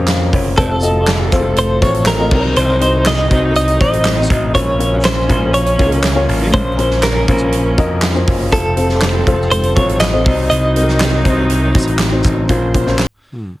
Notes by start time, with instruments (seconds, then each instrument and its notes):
Already playing: picked electric bass F2, upright piano A#2 F3 C#4 F4 A#4 C5 C#5 D#5, string section C#3 A#3
0.07 upright piano C5 F5, snare, clap, closed hi-hat
0.33 picked electric bass F#1, upright piano C#5, kick, open hi-hat
0.57 picked electric bass F1, upright piano C3 C4 F4 A4 C5, string section F3 A4, clean electric guitar A4, kick, closed hi-hat
0.82 upright piano C4 F4 A4 D#5, closed hi-hat
1.07 snare, clap, closed hi-hat
1.32 picked electric bass F1, upright piano C4 F4 A4 C5, kick, closed hi-hat
1.56 clean electric guitar C5, closed hi-hat
1.81 picked electric bass A1, upright piano C4 F4 A4 C5, clean electric guitar C#5, kick, closed hi-hat
1.94 closed hi-hat
2.06 clean electric guitar A#4, snare, clap, closed hi-hat
2.19 upright piano C4 F4 A4 D#5
2.31 picked electric bass C2, upright piano C3 C4 D#4 F#4 C5, string section C3 F#3 D#4, kick, crash
2.56 picked electric bass C2, clean electric guitar C5, closed hi-hat
2.80 upright piano C4 D#4 F#4 D#5, clean electric guitar C5, closed hi-hat
3.05 clean electric guitar D#5, snare, clap, closed hi-hat
3.30 picked electric bass C2, upright piano C4 D#4 F#4 C5, kick, closed hi-hat
3.55 clean electric guitar D#5, closed hi-hat
3.68 closed hi-hat
3.80 picked electric bass A1, upright piano C4 D#4 F#4 C5, clean electric guitar D#5, kick, closed hi-hat
3.93 closed hi-hat
4.05 snare, clap, closed hi-hat
4.17 upright piano C4 D#4 F#4 C5
4.30 picked electric bass A1, kick, closed hi-hat
4.54 picked electric bass A#1, string section C#3 A#3 C#4, upright piano C#4 F4 A#4 C5, clean electric guitar C#5, kick, closed hi-hat
4.78 upright piano C#4 F4 A#4 C#5, closed hi-hat
5.04 clean electric guitar C5, snare, clap, closed hi-hat
5.28 picked electric bass A#1, upright piano C#4 F4 A#4 C5, kick, closed hi-hat
5.54 clean electric guitar C#5, closed hi-hat
5.66 closed hi-hat
5.78 picked electric bass C#2, upright piano C#4 F4 A#4 C#5, kick, closed hi-hat
5.92 closed hi-hat
6.03 snare, clap, closed hi-hat
6.15 upright piano C#4 F4 A#4 C#5
6.29 picked electric bass A1, open hi-hat
6.53 picked electric bass A#1, upright piano C#4 F4 A#4 C#5, string section C#4, clean electric guitar C5, kick, closed hi-hat
6.78 upright piano C#4 F4 A#4 C5, closed hi-hat
6.91 snare
7.03 clean electric guitar A#4, snare, clap, closed hi-hat
7.28 picked electric bass A#1, upright piano C#4 F4 A#4 C5, kick, closed hi-hat
7.52 closed hi-hat
7.78 picked electric bass F2, upright piano C#4 F4 A#4 D#5 A#5, kick, closed hi-hat
8.02 upright piano F5, snare, clap, closed hi-hat
8.15 upright piano C#4 F4 A#4 C5
8.28 picked electric bass F#1, kick, open hi-hat
8.52 picked electric bass F1, upright piano C3 C4 F4 A4 C5, string section F3 C4 A4, clean electric guitar A4, kick, closed hi-hat
8.76 upright piano C4 F4 A4 C5, closed hi-hat
8.89 snare
9.02 snare, clap, closed hi-hat
9.27 picked electric bass F1, upright piano C4 F4 A4 C5, kick, closed hi-hat
9.51 clean electric guitar C5, closed hi-hat
9.63 closed hi-hat
9.76 picked electric bass A1, upright piano C4 F4 A4 C5, clean electric guitar C#5, kick, closed hi-hat
9.89 closed hi-hat
10.00 clean electric guitar D#5, snare, clap, closed hi-hat
10.13 upright piano C4 F4 A4 C5
10.25 picked electric bass C2, upright piano C3 C4 D#4 F#4 C5, string section C3 F#3 D#4, kick, open hi-hat
10.50 picked electric bass C2, clean electric guitar D#5, closed hi-hat
10.75 upright piano C4 D#4 F#4 A#4, closed hi-hat
10.88 snare
11.00 snare, clap, closed hi-hat
11.24 picked electric bass C2, upright piano C4 D#4 F#4 C5, kick, closed hi-hat
11.50 closed hi-hat
11.74 picked electric bass A1, upright piano C4 D#4 F#4 C5, kick, closed hi-hat
11.87 closed hi-hat
11.99 snare, clap, closed hi-hat
12.11 upright piano C4 D#4 F#4 C5
12.24 picked electric bass A1, kick, closed hi-hat
12.49 picked electric bass A#1, upright piano A#2 F3 C#4 F4 A#4 C5, string section C#3 A#3 C5, kick, closed hi-hat
12.74 upright piano C#4 F4 A#4 C5, kick, closed hi-hat
12.86 picked electric bass A#1, upright piano C#4 F4 A#4 C5, snare
12.99 snare, clap, closed hi-hat